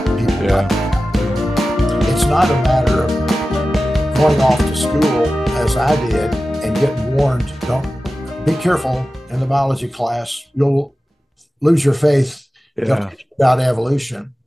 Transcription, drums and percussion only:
0.06 kick, closed hi-hat, tambourine
0.28 kick, snare, closed hi-hat, tambourine
0.49 kick, closed hi-hat, tambourine
0.70 snare, clap, closed hi-hat, tambourine
0.83 closed hi-hat
0.92 kick, closed hi-hat, tambourine
1.14 kick, snare, closed hi-hat, tambourine
1.36 closed hi-hat, tambourine
1.57 snare, clap, closed hi-hat, tambourine
1.79 kick, closed hi-hat, tambourine
2.01 kick, snare, closed hi-hat
2.22 kick, closed hi-hat, tambourine
2.33 closed hi-hat
2.42 snare, clap, closed hi-hat, tambourine
2.64 kick, closed hi-hat, tambourine
2.87 kick, snare, closed hi-hat, tambourine
3.09 closed hi-hat, tambourine
3.29 snare, clap, closed hi-hat, tambourine
3.51 closed hi-hat, tambourine
3.74 kick, snare, closed hi-hat
3.94 kick, closed hi-hat, tambourine
4.16 snare, clap, tambourine
4.28 snare
4.38 snare, tambourine
4.49 snare
4.60 kick, snare, closed hi-hat, tambourine
4.81 closed hi-hat, tambourine
5.03 snare, clap, closed hi-hat, tambourine
5.25 closed hi-hat, tambourine
5.46 kick, snare, closed hi-hat, tambourine
5.67 kick, closed hi-hat, tambourine
5.79 closed hi-hat
5.88 snare, clap, closed hi-hat, tambourine
6.10 kick, closed hi-hat, tambourine
6.32 kick, snare, closed hi-hat, tambourine
6.54 closed hi-hat, tambourine
6.76 snare, clap, closed hi-hat, tambourine
6.97 closed hi-hat, tambourine
7.18 kick, snare, closed hi-hat, tambourine
7.40 kick, closed hi-hat, tambourine
7.51 snare
7.62 snare, clap, closed hi-hat, tambourine
7.73 closed hi-hat
7.83 kick, closed hi-hat, tambourine
8.05 kick, snare, closed hi-hat, tambourine
8.27 closed hi-hat, tambourine
8.48 snare, clap, closed hi-hat, tambourine
8.71 closed hi-hat, tambourine
8.92 kick, snare, closed hi-hat, tambourine
9.14 kick, closed hi-hat, tambourine
9.26 snare
9.35 snare, clap, closed hi-hat, tambourine
9.48 closed hi-hat
9.57 kick, closed hi-hat, tambourine
9.79 kick, snare, closed hi-hat, tambourine
10.01 closed hi-hat, tambourine
10.22 snare, clap, closed hi-hat, tambourine
10.46 closed hi-hat
10.66 kick, snare, closed hi-hat, tambourine
10.88 kick, closed hi-hat, tambourine
11.09 snare, clap, closed hi-hat, tambourine
11.22 closed hi-hat
11.30 kick, closed hi-hat, tambourine

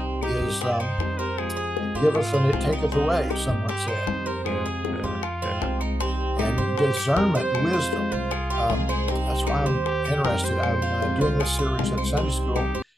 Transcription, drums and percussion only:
0.22 high bongo, claves
0.62 high bongo
0.80 claves
1.00 high bongo, low bongo
1.38 high bongo, claves
1.58 high bongo
1.77 high bongo
1.97 high bongo
2.15 high bongo, claves
2.34 high bongo
2.53 high bongo, low bongo
2.73 claves
2.92 high bongo
3.30 high bongo, claves
3.69 high bongo
3.88 claves
4.07 high bongo, low bongo
4.46 high bongo, claves
4.66 high bongo
4.85 high bongo
5.04 high bongo
5.23 high bongo, claves
5.43 high bongo
5.62 high bongo, low bongo
5.81 claves
6.01 high bongo
6.39 high bongo, claves
6.78 high bongo
6.97 claves
7.17 high bongo, low bongo
7.55 high bongo, claves
7.74 high bongo
7.93 high bongo
8.12 high bongo
8.31 high bongo, claves
8.50 high bongo
8.70 high bongo, low bongo
8.90 claves
9.08 high bongo
9.47 high bongo, claves
9.86 high bongo
10.05 claves
10.25 high bongo, low bongo
10.63 high bongo, claves
10.83 high bongo
11.02 high bongo
11.22 high bongo
11.40 high bongo, claves
11.59 high bongo
11.79 high bongo, low bongo
11.98 claves
12.18 high bongo
12.56 high bongo, claves

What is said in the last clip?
is um, it giveth and it taketh away, someone said. Yeah, yeah, yeah. And discernment, wisdom. Um, that's why I'm interested. I'm uh, doing this series at Sunday school.